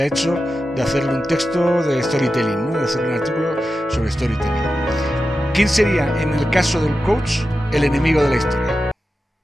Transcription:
0.11 1.99 C#2 medium
0.11 1.99 C#3 medium
0.11 0.32 E4 medium
0.11 0.32 B4 medium
0.11 0.32 C#5 medium
0.36 0.76 E4 medium
0.36 0.76 B4 medium
0.36 0.76 E5 medium
0.84 1.04 E4 medium
0.84 1.04 B4 medium
0.84 1.04 C#5 medium
1.08 1.28 E4 medium
1.08 1.28 B4 medium
1.08 1.28 E5 medium
1.31 1.62 E4 medium
1.31 1.62 B4 medium
1.31 1.62 C#5 medium
1.67 1.97 E4 medium
1.67 1.97 B4 medium
1.67 1.97 C#5 medium
2.03 3.90 A1 medium
2.03 3.90 A2 medium
2.03 2.23 E4 medium
2.03 2.23 A4 medium
2.03 2.23 B4 medium
2.26 2.67 E4 medium
2.26 2.67 A4 medium
2.26 2.67 B4 medium
2.74 2.94 E4 medium
2.74 2.94 A4 medium
2.74 2.95 B4 medium
2.98 3.18 E4 medium
2.98 3.18 A4 medium
2.98 3.18 B4 medium
3.21 3.52 E4 medium
3.21 3.52 A4 medium
3.21 3.52 C#5 medium
3.57 3.88 E4 medium
3.57 3.88 A4 medium
3.57 3.88 C#5 medium
3.93 4.13 C#2 medium
3.93 5.82 C#3 medium
3.93 5.82 E3 medium
3.93 5.82 G#3 medium
3.93 8.91 B3 medium
3.93 5.82 D#5 medium
4.17 4.37 C#2 medium
4.40 4.61 C#2 medium
4.40 4.63 B3 medium
4.40 4.63 G#4 medium
4.64 4.84 C#2 medium
4.64 4.96 E3 soft
4.64 4.97 B3 soft
4.64 4.88 D#4 medium
4.64 4.86 B4 medium
4.87 5.08 C#2 medium
4.87 5.80 E4 medium
4.87 5.86 C#5 medium
5.13 5.32 B1 medium
5.36 5.56 C#2 medium
5.60 5.80 C#2 medium
5.82 6.03 A1 medium
5.82 7.73 E3 medium
5.82 7.73 A3 medium
5.82 6.00 E4 medium
5.82 5.99 B4 medium
5.99 6.07 C#5 soft
6.07 6.27 A1 medium
6.07 6.39 A3 soft
6.07 6.40 B3 soft
6.07 7.47 D#4 medium
6.07 6.40 E4 medium
6.07 7.46 B4 medium
6.31 6.51 A1 medium
6.55 6.75 A1 medium
6.79 6.99 A1 medium
7.03 7.22 G#1 medium
7.27 7.46 A1 medium
7.50 7.70 A1 medium
7.74 7.94 B1 medium
7.74 8.91 D#3 medium
7.74 8.06 F#3 soft
7.74 8.91 F#3 medium
7.74 8.06 B3 soft
7.74 8.07 D#4 soft
7.98 8.18 B1 medium
8.21 8.42 B1 medium
8.21 8.45 D#4 medium
8.21 8.46 A4 medium
8.45 8.66 B1 medium
8.45 8.69 D#4 medium
8.45 8.70 B4 medium
8.69 8.89 B1 medium
8.69 8.91 F#4 medium
8.69 8.91 C#5 medium

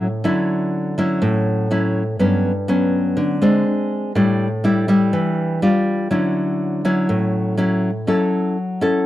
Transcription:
0.00 0.22 A2 medium
0.24 1.19 D3 medium
0.24 0.94 F#3 soft
0.24 0.94 C#4 medium
0.24 0.94 E4 medium
0.98 1.67 F#3 medium
0.98 1.67 C#4 medium
0.98 1.67 E4 medium
1.22 2.17 A2 medium
1.71 2.02 F#3 medium
1.71 2.02 C#4 soft
1.71 2.03 E4 medium
2.19 3.15 G2 medium
2.19 2.51 F#3 soft
2.19 2.51 B3 soft
2.19 2.51 C#4 medium
2.68 3.38 F#3 medium
2.68 3.38 B3 medium
2.68 3.38 C#4 medium
3.17 3.64 D3 medium
3.42 4.11 G#3 medium
3.42 4.12 C4 medium
3.42 4.12 D4 medium
4.15 5.11 A2 medium
4.15 4.47 G3 medium
4.15 4.47 D4 soft
4.15 4.47 E4 medium
4.64 4.85 G3 medium
4.64 4.85 D4 medium
4.64 4.85 E4 medium
4.88 5.58 G3 medium
4.88 5.58 D4 medium
4.88 5.58 E4 medium
5.13 5.60 E3 medium
5.62 6.09 G3 medium
5.62 6.10 D4 medium
5.62 6.10 F4 medium
6.11 7.07 D3 medium
6.11 6.80 F#3 soft
6.11 6.81 C#4 soft
6.11 6.81 E4 medium
6.85 7.54 F#3 medium
6.85 7.54 C#4 medium
6.85 7.55 E4 medium
7.09 8.05 A2 medium
7.57 7.89 F#3 medium
7.57 7.90 C#4 soft
7.57 7.90 E4 medium
8.07 9.03 F#3 medium
8.07 8.56 C#4 soft
8.07 8.56 E4 soft
8.07 8.57 A4 medium
8.81 9.05 C#4 medium
8.81 9.05 E4 medium
8.81 9.05 A4 medium

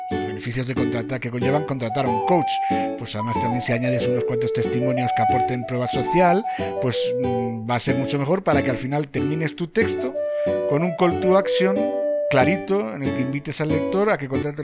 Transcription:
0.00 0.26 F#5 loud
0.11 0.34 D4 medium
0.11 0.34 F#4 medium
0.11 0.35 A4 medium
0.76 0.99 D4 medium
0.76 0.99 F#4 medium
0.76 1.00 A4 medium
1.41 1.64 D4 medium
1.41 1.64 G4 medium
1.41 1.64 B4 medium
1.90 2.05 F#5 loud
2.05 2.28 D4 medium
2.05 2.28 G4 medium
2.05 2.29 B4 medium
2.05 2.23 A5 loud
2.22 2.85 G5 loud
2.70 2.93 C#4 medium
2.70 2.93 E4 medium
2.70 2.93 A4 medium
3.19 3.37 B5 loud
3.34 3.57 C#4 medium
3.34 3.58 E4 medium
3.34 3.58 A4 medium
3.34 3.53 A5 medium
3.51 3.67 F#5 medium
3.68 3.85 E5 loud
3.84 4.01 D5 medium
4.00 4.22 D4 medium
4.00 4.23 F#4 medium
4.00 4.23 A4 medium
4.00 4.18 B4 medium
4.16 4.32 A4 medium
4.32 4.79 A4 loud
4.64 4.87 D4 medium
4.64 4.87 F#4 medium
4.64 4.87 A4 medium
4.81 4.99 D5 medium
4.97 5.46 F#5 loud
5.29 5.51 D4 medium
5.29 5.52 F#4 medium
5.29 5.52 A4 medium
5.63 5.82 E5 medium
5.84 6.04 F#5 medium
5.93 6.16 D4 medium
5.93 6.16 F#4 medium
5.93 6.16 A4 medium
6.06 6.25 A5 loud
6.28 6.34 G5 loud
6.44 6.58 F#5 medium
6.58 6.81 D4 medium
6.58 6.81 G4 medium
6.58 6.81 B4 medium
6.58 6.66 E5 medium
6.76 6.82 D5 medium
6.92 7.37 B4 medium
7.23 7.46 D4 medium
7.23 7.46 G4 medium
7.23 7.46 B4 medium
7.88 8.10 C#4 medium
7.88 8.11 E4 medium
7.88 8.11 A4 medium
8.52 8.75 C#4 medium
8.52 8.75 E4 medium
8.52 8.75 A4 medium
9.17 9.40 D4 medium
9.17 9.40 F#4 medium
9.17 9.40 A4 medium
9.81 10.04 D4 medium
9.81 10.04 F#4 medium
9.81 10.04 A4 medium
9.98 10.04 E5 medium
10.14 10.75 D5 loud
10.46 10.69 D4 medium
10.46 10.69 F#4 medium
10.46 10.70 B4 medium
10.79 10.99 E5 loud
11.00 11.20 F#5 medium
11.11 11.34 D4 medium
11.11 11.34 F#4 medium
11.11 11.34 A4 medium
11.22 11.42 D5 medium
11.44 11.77 B4 loud
11.76 11.99 D4 medium
11.76 11.99 G4 medium
11.76 11.99 B4 medium
11.76 11.91 D5 medium
11.92 12.53 D5 medium
12.40 12.63 D4 medium
12.40 12.63 G4 medium
12.40 12.64 D5 medium
13.05 13.28 C#4 medium
13.05 13.28 E4 medium
13.05 13.28 A4 medium
13.69 13.92 C#4 medium
13.69 13.93 E4 medium
13.69 13.93 B4 medium
14.34 14.43 D4 medium
14.34 14.43 F#4 medium
14.34 14.43 A4 medium

